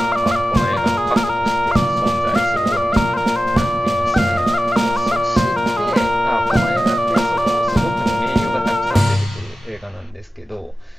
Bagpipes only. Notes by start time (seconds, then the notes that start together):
Already playing: A#2 A#4
0.12 D5 F5
0.31 F5
0.36 D5
0.57 C5
0.73 A#4 D5
0.97 G#4
1.17 A#4
1.24 G#4
1.29 A#4
1.72 F5
1.76 D5
2.35 F5
2.56 D#5
2.72 F5
2.77 D5
2.93 F5
2.97 A#4
3.14 A#4 C5
3.36 C5
3.57 D5
4.14 G5
4.18 F5
4.37 D#5
4.54 D5 F5
4.72 F5
4.76 A#4
4.97 D5
5.12 F5
5.16 D5
5.37 C5
5.57 A#4
5.77 G#4
5.93 C5
5.97 A#4
6.51 G5
6.57 F5
6.77 D#5
6.98 D5
7.14 A#4 F5
7.38 D5
7.68 C5
7.77 A#4
8.91 A#4 C5